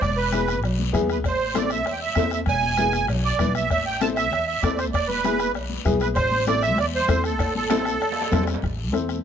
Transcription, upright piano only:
0.32 0.54 B3 medium
0.32 0.54 E4 medium
0.32 0.54 G#4 medium
0.93 1.15 B3 medium
0.93 1.15 E4 medium
0.93 1.15 G#4 loud
1.54 1.76 C4 medium
1.54 1.77 E4 medium
1.54 1.77 A4 medium
2.16 2.38 C4 medium
2.16 2.38 E4 medium
2.16 2.39 A4 medium
2.78 3.00 B3 medium
2.78 3.00 E4 medium
2.78 3.00 G#4 medium
3.38 3.61 B3 medium
3.38 3.61 E4 medium
3.38 3.61 B4 medium
4.01 4.23 C4 medium
4.01 4.23 E4 medium
4.01 4.23 A4 medium
4.63 4.85 C4 medium
4.63 4.85 E4 medium
4.63 4.85 A4 medium
5.25 5.46 B3 medium
5.25 5.46 E4 medium
5.25 5.47 G#4 medium
5.85 6.07 B3 medium
5.85 6.07 E4 medium
5.85 6.07 G#4 loud
6.47 6.69 C4 medium
6.47 6.69 E4 medium
6.47 6.69 A4 medium
7.08 7.30 C4 medium
7.08 7.30 E4 medium
7.08 7.31 A4 medium
7.70 7.92 C4 medium
7.70 7.92 E4 medium
7.70 7.92 A4 medium
8.31 8.53 C4 medium
8.31 8.54 E4 medium
8.31 8.54 A4 loud
8.92 9.15 C4 medium
8.92 9.15 E4 medium
8.92 9.15 A4 medium

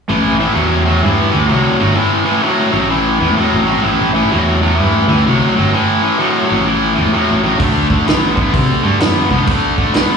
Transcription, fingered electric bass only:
0.10 0.24 A1 medium
0.24 0.46 A1 medium
0.56 1.00 E2 medium
1.03 1.17 G2 medium
1.33 1.49 D2 medium
1.50 1.64 C2 medium
1.81 1.96 G1 medium
2.73 3.18 A1 medium
3.21 3.29 E2 medium
3.30 3.38 A2 medium
3.54 3.76 A1 medium
3.85 3.99 A1 medium
4.01 4.22 A1 medium
4.33 4.77 E2 medium
4.79 4.93 G2 medium
5.08 5.24 D2 medium
5.27 5.41 C2 medium
5.58 5.73 G1 medium
6.52 6.95 A1 medium
6.98 7.05 E2 medium
7.06 7.13 A2 medium
7.31 7.52 A1 medium
7.61 7.74 D2 medium
7.75 7.97 D2 medium
8.09 8.53 A1 medium
8.54 8.68 C3 medium
8.84 8.99 G2 medium
9.00 9.15 F2 medium
9.31 9.47 C2 medium

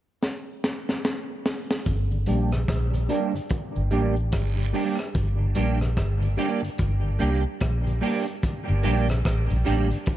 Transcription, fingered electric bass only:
1.87 2.25 G1 loud
2.29 2.66 A#1 medium
2.69 3.06 A#1 medium
3.77 3.91 G1 medium
3.93 4.30 A1 medium
4.33 4.71 G1 loud
5.15 5.53 G1 loud
5.57 5.94 A#1 medium
5.98 6.35 G1 medium
6.80 7.17 G1 medium
7.22 7.44 C2 medium
7.62 7.99 A#1 medium
8.70 8.84 G1 medium
8.86 9.23 A#1 medium
9.26 9.49 A1 loud
9.52 9.66 A#1 medium
9.68 9.90 A1 medium

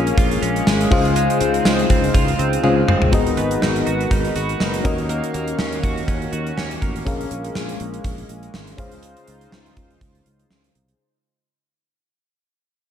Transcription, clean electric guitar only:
0.00 0.66 G#3 medium
0.00 0.42 C#4 medium
0.18 2.14 F4 medium
0.42 1.40 C#4 medium
0.67 0.91 G#3 medium
0.92 1.16 G#3 medium
1.16 1.65 G#3 medium
1.41 1.89 C4 medium
1.65 2.63 G#3 medium
1.90 2.38 C4 medium
2.14 3.18 F4 medium
2.39 2.87 C4 medium
2.64 3.18 G#3 medium
2.88 3.18 C4 medium
3.12 5.62 D#3 medium
3.37 4.85 B3 medium
3.62 4.11 D#4 medium
3.87 4.35 F#4 medium
4.11 4.60 D#4 medium
4.36 5.83 F#4 medium
4.60 5.58 D#4 medium
4.85 5.09 A#3 medium
5.09 5.34 A#3 medium
5.34 6.80 A#3 medium
5.59 6.08 C#4 medium
5.83 6.31 F#4 medium
6.08 6.57 C#4 medium
6.32 7.12 F#4 medium
6.57 7.62 C#4 medium
6.82 7.12 A#3 medium

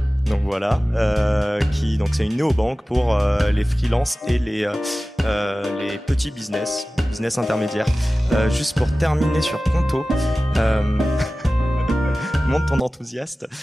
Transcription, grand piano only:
0.26 0.49 D#4 medium
0.26 0.49 G4 medium
0.26 0.49 C5 medium
0.26 0.50 D#5 loud
0.51 0.69 D#4 medium
0.51 0.69 G4 medium
0.51 0.69 C5 medium
0.51 0.69 D#5 medium
1.15 1.38 D4 medium
1.15 1.39 F4 medium
1.15 1.39 A#4 medium
1.15 1.39 D5 medium
2.05 2.28 D4 medium
2.05 2.28 F4 medium
2.05 2.28 A#4 medium
2.05 2.29 D5 loud
2.94 3.17 D#4 medium
2.94 3.18 G4 medium
2.94 3.18 C5 medium
2.94 3.18 D#5 medium
3.84 4.07 D#4 medium
3.84 4.07 G4 medium
3.84 4.07 C5 medium
3.84 4.07 D#5 loud
4.09 4.27 D#4 medium
4.09 4.27 G4 medium
4.09 4.27 C5 medium
4.09 4.27 D#5 medium
4.73 4.96 D4 medium
4.73 4.97 F4 medium
4.73 4.97 A#4 medium
4.73 4.97 D5 medium
5.63 5.86 D4 medium
5.63 5.86 F4 medium
5.63 5.87 A#4 medium
5.63 5.87 D5 medium
6.52 6.75 D#4 medium
6.52 6.76 G4 medium
6.52 6.76 C5 medium
6.52 6.76 D#5 medium
7.42 7.65 D#4 medium
7.42 7.65 G4 medium
7.42 7.65 C5 medium
7.42 7.65 D#5 loud
7.67 7.85 D#4 medium
7.67 7.85 G4 medium
7.67 7.85 C5 medium
7.67 7.85 D#5 medium
8.31 8.54 D4 medium
8.31 8.54 F4 medium
8.31 8.54 A#4 medium
8.31 8.55 D5 medium
9.21 9.44 D4 medium
9.21 9.44 F4 medium
9.21 9.44 A#4 medium
9.21 9.44 D5 medium
10.10 10.33 D#4 loud
10.10 10.33 G4 medium
10.10 10.34 C5 medium
10.10 10.34 D#5 medium
10.99 11.22 D#4 loud
10.99 11.23 G4 medium
10.99 11.23 C5 medium
10.99 11.23 D#5 loud
11.26 11.33 C5 soft
11.26 11.33 D#5 soft
11.89 12.12 D4 medium
11.89 12.12 F4 medium
11.89 12.12 A#4 medium
11.89 12.13 D5 loud

